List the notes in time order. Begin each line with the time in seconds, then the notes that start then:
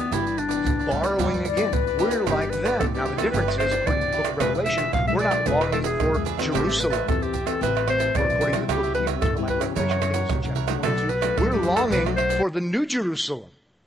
Already playing: B3 G4
0.11 G1 G2 E3 B3 D4 E4 G4 B4 D5, pandeiro, shaker, surdo
0.26 G4 B4 D5, pandeiro, shaker
0.37 D4, muted cavaquinho stroke, pandeiro
0.48 E3 B3 D4 G4 B4 D5, pandeiro, shaker
0.65 D2 D3, pandeiro, shaker, surdo
0.79 G4 B4 D5, pandeiro, shaker
0.90 D2 E3 G3 B3 D4 E4 G4 B4 D5, pandeiro, surdo
1.02 G4 B4 D5, pandeiro, shaker
1.18 D2 G2 E3 B3 D4 E4 G4 B4 D5, pandeiro, shaker, surdo
1.32 D2 G4 B4 D5, pandeiro, shaker
1.45 D5, muted cavaquinho stroke, pandeiro, shaker
1.56 E3 B3 D4 G4 B4 D5, pandeiro, shaker
1.71 D2 D3 B4, pandeiro, shaker, surdo
1.87 G4 B4 D5, pandeiro, shaker
1.97 E3 B3 D4 E4 G4 B4, pandeiro, shaker
2.01 D5
2.11 G4 B4 D5, pandeiro, shaker
2.25 G1 G2 E3 B3 D4 E4 G4 B4 D5, pandeiro, tamborim, shaker, surdo
2.41 G4 B4 D5, pandeiro, shaker
2.50 B4, muted cavaquinho stroke, pandeiro, shaker
2.65 G4 B4 D5, pandeiro, tamborim, shaker
2.79 D2 D3 E3 B3 D4 A4, pandeiro, tamborim, shaker, surdo
2.93 E3 B3 D4 G4 B4 D5, pandeiro, shaker
3.06 E4 G4 B4 D5, pandeiro
3.17 E3 B3 D4 A4, pandeiro, tamborim, shaker
3.31 G1 G2 E4 B4, pandeiro, shaker, surdo
3.35 G4 B4 D5
3.48 G4 B4 D5, pandeiro, tamborim, shaker
3.58 E3 B3 D4 C5, muted cavaquinho stroke, pandeiro, tamborim, shaker
3.71 G4 B4 D5, pandeiro, shaker
3.86 D2 D3 E3 B3 D4 D5, pandeiro, tamborim, shaker, surdo
4.01 G1 G4 B4 D5, pandeiro, shaker
4.12 E4 G4 B4 D5, pandeiro
4.25 G4 B4 D5, pandeiro, tamborim, shaker
4.40 E1 E3 G#3 D4 F4 G#4 B4 E5, pandeiro, tamborim, shaker, surdo
4.54 G#4 B4 E5, pandeiro, shaker
4.65 G#3 D4 F4 E5, muted cavaquinho stroke, pandeiro, shaker
4.78 G#4 B4 E5, pandeiro, tamborim, shaker
4.93 B1 B2 F5, pandeiro, tamborim, shaker, surdo
5.06 G#3 D4 F4 G#4 B4 E5, pandeiro, shaker
5.19 D4 G#4 B4 D5 E5, pandeiro
5.30 G#3 D4 F4, pandeiro, tamborim, shaker
5.46 E1 E3 G#3 D4 F4 G#4 B4 E5, pandeiro, shaker, surdo
5.61 G#4 B4 E5, pandeiro, tamborim, shaker
5.72 G#3 D4 F4 A4, muted cavaquinho stroke, pandeiro, tamborim
5.84 G#4 B4 E5, pandeiro, shaker
6.00 B1 B2, pandeiro, tamborim, shaker, surdo
6.14 E2 G#3 D4 F4 G#4 B4 E5, pandeiro, shaker
6.25 D4 G#4 B4 E5, pandeiro, shaker
6.37 C4 G4 G#4 B4 E5, pandeiro, tamborim, shaker
6.52 A1 A3 G4 C5 E5 A5, pandeiro, tamborim, shaker, surdo
6.67 C5 E5 A5, pandeiro, shaker
6.78 B4, muted cavaquinho stroke, pandeiro, shaker
6.90 C5 E5 A5, pandeiro, tamborim, shaker
7.07 E2 E3 C4 G4 A4 B4, pandeiro, tamborim, shaker, surdo
7.20 G4 C5 E5 A5, pandeiro, shaker
7.33 G4 C5 E5 A5, pandeiro, shaker, surdo
7.46 C4 G4 A4 B4, pandeiro, tamborim, shaker
7.61 A1 A3 G4 B4 C5 E5 A5, pandeiro, shaker, surdo
7.75 C5 E5 A5, pandeiro, tamborim, shaker
7.87 C4 G4 B4 C5, muted cavaquinho stroke, pandeiro, tamborim
7.99 C5 E5 A5, pandeiro, shaker
8.15 E2 E3 C4 G4 B4 D5, pandeiro, tamborim, shaker, surdo
8.29 B1 C5 E5 A5, pandeiro, shaker
8.41 G4 C5 E5 A5, pandeiro, shaker
8.53 G3 B3 E4 C5 E5 A5, pandeiro, tamborim, shaker
8.68 C#2 C#3 G4 B4 C#5 E5, pandeiro, tamborim, shaker, surdo
8.83 B4 C#5 E5, pandeiro, shaker
8.95 G3 B3 E4 B4, muted cavaquinho stroke, pandeiro
9.07 B4 C#5 E5, pandeiro, tamborim, shaker
9.22 G2 C#3 A4, pandeiro, tamborim, shaker, surdo
9.37 G3 B3 E4 B4 C#5 E5, pandeiro, shaker
9.47 G4 B4 C#5 E5, pandeiro, surdo
9.61 E3 A#3 C#4, pandeiro, tamborim, shaker
9.75 F#2 E4 A#4 C#5 F#5, pandeiro, shaker, surdo
9.89 A#4 C#5 F#5, pandeiro, tamborim, shaker
10.02 E3 A#3 C#4, muted cavaquinho stroke, pandeiro, tamborim, shaker
10.14 A#4 C#5 F#5, pandeiro, shaker
10.29 C#2, pandeiro, tamborim, shaker, surdo
10.43 C2 E3 A#3 C#4 A#4 C#5 F#5, pandeiro, shaker
10.55 E4 A#4 C#5 F#5, pandeiro
10.67 F#3 A3 D4 A#4 C#5 F#5, pandeiro, tamborim, shaker
10.83 B1 B2 D4 A4 B4 D5, pandeiro, tamborim, shaker, surdo
10.98 A4 B4 D5, pandeiro, shaker
11.09 B4, muted cavaquinho stroke, pandeiro
11.21 F#3 A3 D4 A4 B4 D5, pandeiro, tamborim, shaker
11.38 F#2 A4, pandeiro, tamborim, shaker, surdo
11.51 F#3 A3 D4 G4 A4 B4 D5, pandeiro, shaker
11.62 D4 A4 B4 D5, pandeiro, shaker
11.76 F#3 A3 D4 A4, pandeiro, tamborim, shaker
11.90 B1 B2 D4 A4 B4 D5, pandeiro, shaker, surdo
12.04 F#3 A3 D4 A4 B4 D5, pandeiro, tamborim, shaker
12.16 C5, muted cavaquinho stroke, pandeiro, tamborim
12.29 A4 B4 D5, pandeiro, shaker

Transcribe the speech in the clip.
He's borrowing again. We're like them. Now, the difference is, according to the book of Revelation, we're not longing for Jerusalem, or according to the book of Hebrews, but like Revelation, I think it's in chapter 22, we're longing for the new Jerusalem,